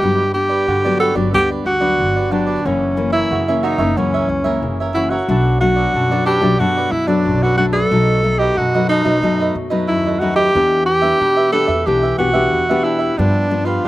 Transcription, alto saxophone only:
0, 0, Header, 1, 2, 480
1, 0, Start_track
1, 0, Key_signature, 1, "major"
1, 0, Tempo, 658617
1, 15, Time_signature, 4, 2, 24, 8
1, 10112, End_track
2, 0, Start_track
2, 0, Title_t, "Alto saxophone"
2, 0, Program_c, 0, 65
2, 0, Note_on_c, 0, 67, 80
2, 222, Note_off_c, 0, 67, 0
2, 248, Note_on_c, 0, 67, 75
2, 702, Note_off_c, 0, 67, 0
2, 729, Note_on_c, 0, 69, 72
2, 838, Note_off_c, 0, 69, 0
2, 982, Note_on_c, 0, 67, 72
2, 1088, Note_off_c, 0, 67, 0
2, 1212, Note_on_c, 0, 66, 84
2, 1690, Note_on_c, 0, 62, 69
2, 1701, Note_off_c, 0, 66, 0
2, 1937, Note_on_c, 0, 61, 62
2, 1948, Note_off_c, 0, 62, 0
2, 2276, Note_off_c, 0, 61, 0
2, 2280, Note_on_c, 0, 64, 75
2, 2600, Note_off_c, 0, 64, 0
2, 2600, Note_on_c, 0, 64, 43
2, 2649, Note_on_c, 0, 63, 69
2, 2660, Note_off_c, 0, 64, 0
2, 2897, Note_on_c, 0, 61, 61
2, 2907, Note_off_c, 0, 63, 0
2, 3374, Note_off_c, 0, 61, 0
2, 3603, Note_on_c, 0, 64, 73
2, 3716, Note_on_c, 0, 66, 77
2, 3727, Note_off_c, 0, 64, 0
2, 4082, Note_off_c, 0, 66, 0
2, 4086, Note_on_c, 0, 66, 81
2, 4540, Note_off_c, 0, 66, 0
2, 4563, Note_on_c, 0, 67, 76
2, 4806, Note_on_c, 0, 66, 81
2, 4817, Note_off_c, 0, 67, 0
2, 5041, Note_on_c, 0, 64, 74
2, 5052, Note_off_c, 0, 66, 0
2, 5155, Note_on_c, 0, 62, 69
2, 5166, Note_off_c, 0, 64, 0
2, 5413, Note_on_c, 0, 66, 74
2, 5424, Note_off_c, 0, 62, 0
2, 5517, Note_off_c, 0, 66, 0
2, 5521, Note_on_c, 0, 66, 67
2, 5578, Note_off_c, 0, 66, 0
2, 5634, Note_on_c, 0, 69, 85
2, 6110, Note_on_c, 0, 67, 77
2, 6121, Note_off_c, 0, 69, 0
2, 6247, Note_on_c, 0, 66, 82
2, 6258, Note_off_c, 0, 67, 0
2, 6474, Note_off_c, 0, 66, 0
2, 6479, Note_on_c, 0, 63, 79
2, 6979, Note_off_c, 0, 63, 0
2, 7200, Note_on_c, 0, 64, 70
2, 7433, Note_on_c, 0, 66, 63
2, 7444, Note_off_c, 0, 64, 0
2, 7544, Note_off_c, 0, 66, 0
2, 7548, Note_on_c, 0, 67, 82
2, 7894, Note_off_c, 0, 67, 0
2, 7914, Note_on_c, 0, 67, 84
2, 8373, Note_off_c, 0, 67, 0
2, 8397, Note_on_c, 0, 69, 76
2, 8644, Note_on_c, 0, 67, 76
2, 8655, Note_off_c, 0, 69, 0
2, 8874, Note_off_c, 0, 67, 0
2, 8878, Note_on_c, 0, 66, 80
2, 9357, Note_on_c, 0, 64, 69
2, 9368, Note_off_c, 0, 66, 0
2, 9606, Note_on_c, 0, 62, 74
2, 9617, Note_off_c, 0, 64, 0
2, 9949, Note_on_c, 0, 65, 74
2, 9959, Note_off_c, 0, 62, 0
2, 10112, Note_off_c, 0, 65, 0
2, 10112, End_track
0, 0, End_of_file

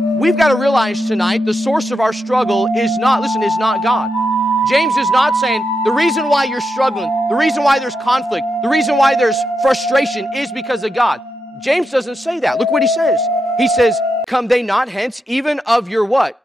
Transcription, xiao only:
0, 0, Header, 1, 2, 480
1, 0, Start_track
1, 0, Tempo, 500000
1, 13673, End_track
2, 0, Start_track
2, 0, Title_t, "Xiao"
2, 0, Program_c, 0, 77
2, 0, Note_on_c, 0, 74, 68
2, 803, Note_off_c, 0, 74, 0
2, 2335, Note_on_c, 0, 77, 70
2, 2947, Note_on_c, 0, 81, 85
2, 2961, Note_off_c, 0, 77, 0
2, 3957, Note_off_c, 0, 81, 0
2, 3962, Note_on_c, 0, 83, 93
2, 5323, Note_on_c, 0, 81, 79
2, 5337, Note_off_c, 0, 83, 0
2, 6292, Note_off_c, 0, 81, 0
2, 6298, Note_on_c, 0, 81, 71
2, 6722, Note_on_c, 0, 77, 74
2, 6737, Note_off_c, 0, 81, 0
2, 7371, Note_off_c, 0, 77, 0
2, 7610, Note_on_c, 0, 77, 66
2, 9926, Note_off_c, 0, 77, 0
2, 11964, Note_on_c, 0, 76, 81
2, 12643, Note_on_c, 0, 77, 85
2, 12658, Note_off_c, 0, 76, 0
2, 12887, Note_off_c, 0, 77, 0
2, 12893, Note_on_c, 0, 77, 90
2, 13363, Note_on_c, 0, 76, 91
2, 13377, Note_off_c, 0, 77, 0
2, 13673, Note_off_c, 0, 76, 0
2, 13673, End_track
0, 0, End_of_file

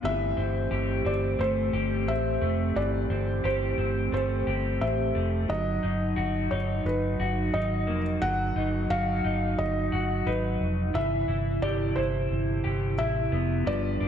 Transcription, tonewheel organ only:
0, 0, Header, 1, 2, 480
1, 0, Start_track
1, 0, Tempo, 681818
1, 21, Time_signature, 4, 2, 24, 8
1, 9907, End_track
2, 0, Start_track
2, 0, Title_t, "Tonewheel organ"
2, 0, Program_c, 0, 16
2, 23, Note_on_c, 0, 57, 59
2, 24, Note_on_c, 0, 60, 57
2, 24, Note_on_c, 0, 67, 66
2, 3834, Note_off_c, 0, 57, 0
2, 3834, Note_off_c, 0, 60, 0
2, 3834, Note_off_c, 0, 67, 0
2, 3861, Note_on_c, 0, 54, 59
2, 3862, Note_on_c, 0, 63, 65
2, 7673, Note_off_c, 0, 54, 0
2, 7674, Note_off_c, 0, 63, 0
2, 7704, Note_on_c, 0, 64, 69
2, 7710, Note_on_c, 0, 48, 60
2, 9603, Note_off_c, 0, 64, 0
2, 9606, Note_off_c, 0, 48, 0
2, 9618, Note_on_c, 0, 55, 64
2, 9618, Note_on_c, 0, 62, 56
2, 9621, Note_on_c, 0, 65, 55
2, 9621, Note_on_c, 0, 71, 67
2, 9907, Note_off_c, 0, 55, 0
2, 9907, Note_off_c, 0, 62, 0
2, 9907, Note_off_c, 0, 65, 0
2, 9907, Note_off_c, 0, 71, 0
2, 9907, End_track
0, 0, End_of_file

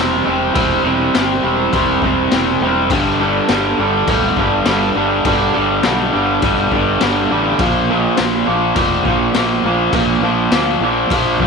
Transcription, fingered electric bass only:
0, 0, Header, 1, 2, 480
1, 0, Start_track
1, 0, Tempo, 585938
1, 462, Time_signature, 4, 2, 24, 8
1, 9395, End_track
2, 0, Start_track
2, 0, Title_t, "Fingered electric bass"
2, 0, Program_c, 0, 33
2, 0, Note_on_c, 0, 28, 99
2, 172, Note_off_c, 0, 28, 0
2, 215, Note_on_c, 0, 28, 97
2, 412, Note_off_c, 0, 28, 0
2, 452, Note_on_c, 0, 28, 98
2, 651, Note_off_c, 0, 28, 0
2, 687, Note_on_c, 0, 28, 96
2, 888, Note_off_c, 0, 28, 0
2, 941, Note_on_c, 0, 31, 83
2, 1137, Note_off_c, 0, 31, 0
2, 1178, Note_on_c, 0, 28, 85
2, 1375, Note_off_c, 0, 28, 0
2, 1419, Note_on_c, 0, 28, 90
2, 1616, Note_off_c, 0, 28, 0
2, 1650, Note_on_c, 0, 28, 95
2, 1851, Note_off_c, 0, 28, 0
2, 1900, Note_on_c, 0, 28, 90
2, 2097, Note_off_c, 0, 28, 0
2, 2136, Note_on_c, 0, 28, 96
2, 2381, Note_off_c, 0, 28, 0
2, 2381, Note_on_c, 0, 31, 90
2, 2773, Note_off_c, 0, 31, 0
2, 2861, Note_on_c, 0, 31, 87
2, 3058, Note_off_c, 0, 31, 0
2, 3104, Note_on_c, 0, 31, 84
2, 3300, Note_off_c, 0, 31, 0
2, 3331, Note_on_c, 0, 26, 91
2, 3533, Note_off_c, 0, 26, 0
2, 3573, Note_on_c, 0, 31, 91
2, 3774, Note_off_c, 0, 31, 0
2, 3819, Note_on_c, 0, 31, 95
2, 4017, Note_off_c, 0, 31, 0
2, 4061, Note_on_c, 0, 31, 87
2, 4259, Note_off_c, 0, 31, 0
2, 4295, Note_on_c, 0, 31, 96
2, 4495, Note_off_c, 0, 31, 0
2, 4560, Note_on_c, 0, 31, 96
2, 4750, Note_off_c, 0, 31, 0
2, 4795, Note_on_c, 0, 35, 80
2, 4987, Note_off_c, 0, 35, 0
2, 5037, Note_on_c, 0, 31, 80
2, 5228, Note_off_c, 0, 31, 0
2, 5265, Note_on_c, 0, 31, 90
2, 5461, Note_off_c, 0, 31, 0
2, 5495, Note_on_c, 0, 31, 95
2, 5695, Note_off_c, 0, 31, 0
2, 5750, Note_on_c, 0, 31, 94
2, 5944, Note_off_c, 0, 31, 0
2, 5997, Note_on_c, 0, 33, 101
2, 6187, Note_off_c, 0, 33, 0
2, 6211, Note_on_c, 0, 34, 97
2, 6606, Note_off_c, 0, 34, 0
2, 6716, Note_on_c, 0, 34, 90
2, 6906, Note_off_c, 0, 34, 0
2, 6942, Note_on_c, 0, 34, 89
2, 7138, Note_off_c, 0, 34, 0
2, 7171, Note_on_c, 0, 29, 97
2, 7371, Note_off_c, 0, 29, 0
2, 7411, Note_on_c, 0, 34, 98
2, 7611, Note_off_c, 0, 34, 0
2, 7665, Note_on_c, 0, 34, 102
2, 7859, Note_off_c, 0, 34, 0
2, 7891, Note_on_c, 0, 34, 91
2, 8090, Note_off_c, 0, 34, 0
2, 8130, Note_on_c, 0, 34, 95
2, 8330, Note_off_c, 0, 34, 0
2, 8365, Note_on_c, 0, 34, 91
2, 8566, Note_off_c, 0, 34, 0
2, 8609, Note_on_c, 0, 38, 94
2, 8808, Note_off_c, 0, 38, 0
2, 8840, Note_on_c, 0, 34, 91
2, 9043, Note_off_c, 0, 34, 0
2, 9095, Note_on_c, 0, 34, 91
2, 9291, Note_off_c, 0, 34, 0
2, 9332, Note_on_c, 0, 34, 97
2, 9395, Note_off_c, 0, 34, 0
2, 9395, End_track
0, 0, End_of_file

